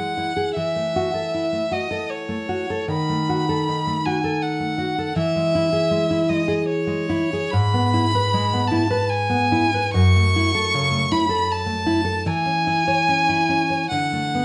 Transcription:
0.00 0.53 E3 soft
0.00 0.29 G#3 soft
0.00 0.17 G#4 soft
0.00 0.55 F#5 medium
0.17 0.36 E4 soft
0.36 0.56 G#4 soft
0.56 2.87 E3 soft
0.56 1.74 E5 medium
0.76 1.07 A3 soft
0.96 1.14 F#4 soft
1.14 1.45 A4 soft
1.34 1.64 E4 soft
1.52 1.83 A3 soft
1.71 1.90 F#4 soft
1.71 2.11 D#5 medium
1.91 2.48 A4 soft
2.10 2.91 C#5 medium
2.29 2.62 A3 soft
2.49 2.70 F#4 soft
2.70 2.91 A4 soft
2.88 5.11 D#3 soft
2.88 4.07 B5 medium
3.09 3.41 A3 soft
3.29 3.49 F#4 soft
3.49 3.79 A4 soft
3.68 3.98 D#4 soft
3.87 4.16 A3 soft
4.05 4.24 F#4 soft
4.05 4.44 G#5 medium
4.24 4.78 A4 soft
4.43 5.17 F#5 medium
4.60 4.90 A3 soft
4.78 4.98 F#4 soft
4.98 5.17 A4 soft
5.16 7.47 E3 medium
5.16 6.30 E5 medium
5.36 5.66 G#3 soft
5.55 5.72 E4 soft
5.73 6.03 G#4 soft
5.91 6.21 G#3 soft
6.11 6.41 E4 soft
6.29 6.60 G#3 soft
6.29 6.67 D#5 medium
6.48 7.09 G#4 soft
6.68 7.51 C#5 medium
6.87 7.21 G#3 soft
7.09 7.33 E4 soft
7.33 7.53 G#4 soft
7.50 9.91 G#2 medium
7.50 8.69 B5 medium
7.74 8.04 B3 soft
7.94 8.14 E4 soft
8.15 8.44 B4 medium
8.34 8.63 G#3 soft
8.53 8.82 B3 soft
8.68 8.90 E4 soft
8.68 9.11 A5 medium
8.90 9.52 B4 soft
9.10 9.93 G#5 medium
9.30 9.64 B3 soft
9.52 9.74 E4 medium
9.74 9.95 B4 soft
9.94 12.24 F#2 medium
9.94 11.13 C#6 loud
10.16 10.47 A3 soft
10.36 10.54 E4 soft
10.55 10.85 A4 medium
10.74 11.05 C#3 medium
10.91 11.23 A3 soft
11.11 11.29 E4 soft
11.11 11.53 B5 medium
11.29 11.86 A4 medium
11.51 12.29 A5 medium
11.66 11.99 A3 soft
11.86 12.04 E4 soft
12.05 12.26 A4 soft
12.26 13.87 E3 medium
12.26 13.90 G#5 loud
12.46 12.79 C#4 soft
12.67 12.87 E4 medium
12.88 13.20 C#5 soft
13.08 13.41 C#4 soft
13.29 13.62 E4 soft
13.49 13.83 C#4 soft
13.70 13.91 C#5 soft
13.91 14.45 D3 medium
13.91 14.45 F#5 medium
14.13 14.45 A3 soft
14.35 14.45 B3 soft

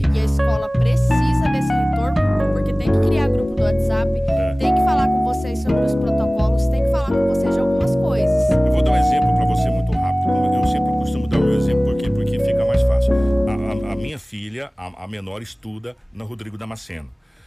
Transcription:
0.03 0.57 C#2 loud
0.39 1.12 C#5 loud
0.60 muted upright bass stroke soft
0.74 1.41 B1 medium
1.09 2.82 F3 medium
1.09 2.82 B3 medium
1.09 2.82 D#4 medium
1.09 1.47 A5 loud
1.45 2.12 C#2 loud
1.45 1.70 G#5 loud
1.70 1.91 F#5 loud
1.93 2.15 F5 medium
2.16 2.83 G1 loud
2.16 2.40 D#5 medium
2.40 2.83 C#5 medium
2.85 3.40 F#1 loud
2.85 4.13 A3 medium
2.85 4.13 C#4 medium
2.85 4.14 E4 medium
2.85 4.14 F#4 medium
2.85 3.20 A4 medium
2.85 4.14 C#5 medium
3.24 3.39 B4 medium
3.43 muted upright bass stroke soft
3.57 4.24 E1 medium
3.57 4.30 C#5 medium
4.28 4.95 C#2 medium
4.28 4.44 E5 loud
4.61 5.57 A3 medium
4.61 5.58 C#4 medium
4.61 5.58 E4 medium
4.61 5.58 F#4 medium
4.61 5.59 E5 medium
4.61 5.30 F#5 medium
4.98 5.65 D2 medium
5.67 6.22 C#2 loud
5.67 6.95 G#3 medium
5.67 6.95 B3 medium
5.67 6.96 C#4 medium
5.67 6.96 E4 medium
5.67 5.77 A#4 medium
5.67 5.86 D#5 medium
5.76 7.00 B4 medium
6.07 6.78 E5 medium
6.25 muted upright bass stroke soft
6.39 7.10 B1 medium
6.78 6.93 C#5 medium
7.08 7.77 F#1 loud
7.08 7.41 F#3 medium
7.08 7.41 A#3 medium
7.08 7.41 C#4 medium
7.08 7.42 E4 medium
7.08 7.42 A#4 medium
7.14 8.21 C#5 medium
7.43 8.40 F#3 medium
7.43 8.40 A#3 medium
7.43 8.40 C#4 medium
7.43 8.41 E4 medium
7.43 8.41 A#4 medium
7.81 8.48 C2 medium
8.18 8.90 D#5 loud
8.49 9.04 B1 loud
8.49 9.77 F#3 medium
8.49 9.77 B3 medium
8.49 9.78 C#4 medium
8.49 9.78 D#4 medium
8.49 9.79 A#4 medium
8.88 9.60 F#5 loud
9.08 muted upright bass stroke soft
9.21 9.88 A#1 medium
9.58 9.74 E5 medium
9.92 10.59 F#1 medium
9.92 10.95 F#5 medium
10.25 11.22 F#3 medium
10.25 11.22 B3 medium
10.25 11.23 C#4 medium
10.25 11.23 D#4 medium
10.25 11.23 B4 medium
10.63 11.30 D2 loud
11.32 11.86 C#2 loud
11.32 12.60 F3 medium
11.32 12.60 B3 medium
11.32 12.61 C#4 medium
11.32 12.61 F4 medium
11.32 11.51 A4 medium
11.32 11.42 A#4 medium
11.42 12.65 B4 medium
11.70 12.42 B4 medium
11.90 muted upright bass stroke soft
12.04 12.71 G#1 medium
12.39 13.41 C#5 medium
12.74 13.45 B1 loud
13.08 14.04 G#3 medium
13.08 14.05 B3 medium
13.08 14.05 C#4 medium
13.08 14.05 F4 medium
13.08 14.06 C#5 medium
13.45 14.11 G1 medium

